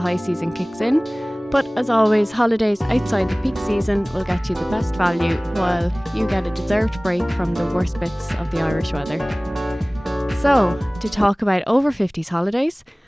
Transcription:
Already playing: analog synth pad G2 A#3 D4 F4 A5, tine electric piano A#3 D4 F4 G4, ambient pad G4 C5 F5 A5, muted trumpet A4, violin section D5
0.06 open hi-hat
0.56 open hi-hat
0.80 analog synth pad B2 F#4 C#6, tine electric piano D4 F#4 A4 C#5, muted trumpet A4, ambient pad B4
1.06 ambient pad E5, open hi-hat
1.20 muted trumpet A4
1.56 open hi-hat
1.95 muted trumpet E4
2.06 open hi-hat
2.80 fm bass E1, tine electric piano G3 B3 D4 F#4, muted trumpet B4, ambient pad A5, kick, closed hi-hat, crash, sub drop, cabasa
2.93 ambient pad D5, closed hi-hat, low conga, cabasa
3.05 ambient pad F#5, open hi-hat, high conga, cabasa
3.19 fm bass B1, tine electric piano G3 B3 D4 F#4, muted trumpet B4, cross-stick, cabasa
3.30 kick, clap, closed hi-hat, cabasa
3.45 fm bass E1, closed hi-hat, cabasa
3.55 tine electric piano G3 B3 D4 F#4, open hi-hat, high conga, cabasa
3.70 closed hi-hat, cabasa
3.80 fm bass E1, kick, closed hi-hat, cabasa
3.95 muted trumpet A4, cross-stick, closed hi-hat, high conga
4.05 fm bass E1, open hi-hat, cabasa
4.20 cross-stick, closed hi-hat, cabasa
4.30 kick, clap, closed hi-hat, high conga, cabasa
4.45 fm bass E1, closed hi-hat
4.55 tine electric piano C4 E4 G4 B4, open hi-hat, cabasa
4.70 high conga, cabasa
4.80 fm bass A1, muted trumpet A4, kick, closed hi-hat, cabasa
4.95 closed hi-hat, low conga, cabasa
5.05 open hi-hat, high conga, cabasa
5.19 fm bass E2, tine electric piano C4 E4 G4 B4, muted trumpet A4, cross-stick, cabasa
5.30 kick, clap, closed hi-hat, cabasa
5.44 fm bass A1, closed hi-hat, cabasa
5.55 tine electric piano C4 E4 G4 B4, open hi-hat, high conga, cabasa
5.69 ambient pad G5, closed hi-hat, cabasa
5.80 fm bass A1, kick, closed hi-hat, cabasa
5.95 muted trumpet G4, closed hi-hat, high conga
6.06 fm bass A1, cross-stick, open hi-hat, cabasa
6.19 tine electric piano C4 E4 G4 C5, closed hi-hat, cabasa
6.30 kick, clap, open hi-hat, high conga, cabasa
6.45 fm bass A1, cross-stick, closed hi-hat
6.56 open hi-hat, cabasa
6.70 high conga, cabasa
6.81 fm bass G1, ambient pad G4, muted trumpet A#4, kick, closed hi-hat, cabasa
6.94 closed hi-hat, low conga, cabasa
7.05 open hi-hat, high conga, cabasa
7.20 fm bass D2, tine electric piano A#3 D4 F4 A#4, muted trumpet A#4, ambient pad C5, cross-stick, cabasa
7.30 kick, clap, closed hi-hat, cabasa
7.45 fm bass G1, closed hi-hat, cabasa
7.55 tine electric piano A#3 D4 F4 A4, ambient pad F5, open hi-hat, high conga, cabasa
7.70 closed hi-hat, cabasa
7.80 fm bass G1, kick, closed hi-hat, cabasa
7.95 muted trumpet A4, cross-stick, closed hi-hat, high conga
8.06 fm bass G1, open hi-hat, cabasa
8.19 cross-stick, closed hi-hat, cabasa
8.30 kick, clap, closed hi-hat, high conga, cabasa
8.45 fm bass G1, closed hi-hat
8.55 tine electric piano D4 F#4 A4 C#5, open hi-hat, cabasa
8.70 high conga, cabasa
8.80 fm bass B1, muted trumpet A4, ambient pad A4, kick, closed hi-hat, cabasa
8.94 ambient pad D5, closed hi-hat, low conga, cabasa
9.06 open hi-hat, high conga, cabasa
9.20 fm bass F#1, tine electric piano A3 D4 F#4 C#5, muted trumpet G#4, ambient pad F#5, cross-stick, cabasa
9.30 kick, clap, closed hi-hat, cabasa
9.45 fm bass B1, closed hi-hat, cabasa
9.55 tine electric piano D4 F#4 A4 C#5, open hi-hat, high conga, cabasa
9.70 closed hi-hat, cabasa
9.81 fm bass B1, kick, closed hi-hat, cabasa
9.95 muted trumpet D4, closed hi-hat, high conga
10.05 fm bass B1, tine electric piano D4 F#4 A4 C#5, cross-stick, open hi-hat, cabasa
10.20 closed hi-hat, cabasa
10.30 kick, clap, open hi-hat, high conga, cabasa
10.45 fm bass B1, tine electric piano D4 F#4 A4 C#5, cross-stick, closed hi-hat
10.55 tine electric piano D4 F#4 A4 C#5, open hi-hat, cabasa
10.70 high conga, cabasa
10.80 fm bass E1, muted trumpet B4, kick, closed hi-hat, cabasa
10.95 closed hi-hat, low conga, cabasa
11.05 open hi-hat, high conga, cabasa
11.20 fm bass B1, tine electric piano G3 B3 D4 F#4, muted trumpet B4, cross-stick, cabasa

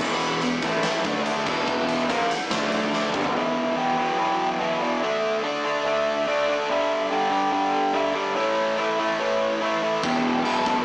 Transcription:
Already playing: analog synth pad E4 B4 F#5
0.00 picked electric bass E1, distorted electric guitar E2 B2 E3
0.20 ride
0.41 picked electric bass E1, distorted electric guitar E2 B2, ride
0.62 picked electric bass A1, distorted electric guitar A2 E3 A3, kick, ride
0.83 snare, ride
1.04 picked electric bass D2, distorted electric guitar D3 A3 D4, kick, ride
1.26 ride
1.46 picked electric bass E1, distorted electric guitar E2 B2 E3, analog synth pad E4 B4 F#5, kick, crash
1.68 kick
1.88 ride
2.09 picked electric bass A#1, distorted electric guitar A#2 F3 A#3, kick, ride
2.21 snare
2.31 ride
2.51 picked electric bass D2, distorted electric guitar D3 A3 D4, analog synth pad D4 A4 E5, kick, snare, ride
2.72 ride
2.93 snare
3.14 picked electric bass G1, distorted electric guitar G2 D3 G3, kick
3.24 floor tom
3.35 distorted electric guitar E2 B2 E3, analog synth pad E3 F#3 B3, lead electric guitar E5
3.76 distorted electric guitar E2 B2 E3, lead electric guitar G5
3.98 distorted electric guitar E2 B2 E3, lead electric guitar G5
4.17 distorted electric guitar E2 B2 E3
4.59 distorted electric guitar E2 B2 E3, lead electric guitar E5
4.80 distorted electric guitar E2 B2 E3, lead electric guitar D5
4.94 lead electric guitar D5
5.01 distorted electric guitar D3 A3 D4, analog synth pad D4 A4 E5, lead electric guitar E5
5.42 distorted electric guitar D3 A3 D4, lead electric guitar D5
5.64 distorted electric guitar D3 A3 D4
5.85 distorted electric guitar D3 A3 D4, lead electric guitar E5
6.27 distorted electric guitar D3 A3 D4, lead electric guitar D5
6.48 distorted electric guitar D3 A3 D4
6.69 distorted electric guitar G2 D3 G3, analog synth pad G3, lead electric guitar E5
7.10 distorted electric guitar G2 D3 G3, lead electric guitar G5
7.31 distorted electric guitar G2 D3 G3
7.52 distorted electric guitar G2 D3 G3, lead electric guitar G5
7.93 distorted electric guitar G2 D3 G3, lead electric guitar E5
8.14 distorted electric guitar G2 D3 G3, lead electric guitar D5
8.35 distorted electric guitar A2 E3 A3, analog synth pad A3 E4 B4, lead electric guitar C#5
8.77 distorted electric guitar A2 E3 A3, lead electric guitar E5
8.98 distorted electric guitar A2 E3 A3
9.20 distorted electric guitar A2 E3 A3, lead electric guitar C#5
9.61 distorted electric guitar A2 E3 A3, lead electric guitar E5
9.83 distorted electric guitar A2 E3 A3
10.03 picked electric bass E1, distorted electric guitar E2 B2 E3, analog synth pad E3 F#3 B3, lead electric guitar G5, kick, crash
10.25 picked electric bass E1
10.45 picked electric bass E1, distorted electric guitar E2 B2 E3, lead electric guitar A5, crash
10.66 picked electric bass E1, distorted electric guitar E2 B2 E3, kick
10.70 distorted electric guitar E2

